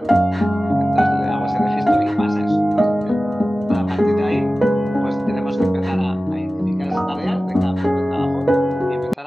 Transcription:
0.00 0.10 F#2 soft
0.00 0.13 F#3 soft
0.00 0.13 A#3 soft
0.00 0.13 D#4 soft
0.00 0.12 C#5 medium
0.00 0.13 D#5 medium
0.09 1.85 F#2 medium
0.09 0.99 F5 medium
0.41 0.88 G#3 soft
0.70 1.18 C#3 soft
0.98 1.47 G#3 soft
0.98 1.88 F#5 medium
1.29 1.76 C#4 soft
1.59 1.89 G#3 soft
1.87 3.65 G#2 medium
1.87 2.78 F5 medium
2.18 2.67 G#3 soft
2.50 2.98 D#3 soft
2.78 3.28 G#3 soft
2.78 3.69 D#5 medium
3.09 3.58 B3 soft
3.40 3.70 G#3 soft
3.70 5.55 F#2 soft
3.98 4.50 G#3 soft
3.98 4.62 G#4 medium
4.31 4.82 C#3 soft
4.61 5.14 G#3 soft
4.61 5.58 B4 medium
4.95 5.46 C#4 soft
5.27 5.59 G#3 soft
5.58 7.52 F#2 soft
5.58 7.23 A#4 soft
5.92 6.45 F#3 soft
6.26 6.78 D#3 soft
6.59 7.11 F#3 soft
6.91 7.43 A#3 soft
6.91 7.52 F#5 soft
6.91 7.53 A#5 soft
6.97 7.55 D#6 soft
7.23 7.56 F#3 soft
7.55 9.13 F#2 soft
7.84 8.36 C#4 soft
7.84 8.48 G#4 medium
8.17 8.67 C#3 soft
8.48 8.98 C#4 soft
8.48 9.13 B4 medium
8.80 9.13 F#4 soft

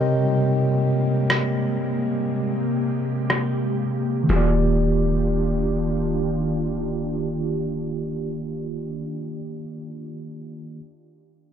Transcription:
0.00 0.27 C3 loud
0.00 3.74 C3 medium
0.00 4.25 C3 medium
0.00 1.75 G3 medium
0.00 4.25 G#3 medium
0.00 4.25 A#3 medium
0.00 3.75 C4 medium
0.00 3.76 G4 medium
0.00 3.77 A#4 medium
0.00 4.31 C#5 medium
0.00 3.77 D#5 medium
0.00 4.31 G5 medium
1.30 cross-stick loud
1.79 4.27 G4 medium
3.30 cross-stick loud
4.24 9.18 D#3 medium
4.24 9.21 A#3 medium
4.29 9.05 D#1 loud
4.29 9.05 D#3 medium
4.29 9.05 D4 medium
4.29 9.05 F4 medium
4.29 9.24 F4 medium
4.29 9.05 G4 medium
4.29 snare medium
4.29 open hi-hat medium
4.33 9.28 G4 medium
4.33 9.31 D5 medium

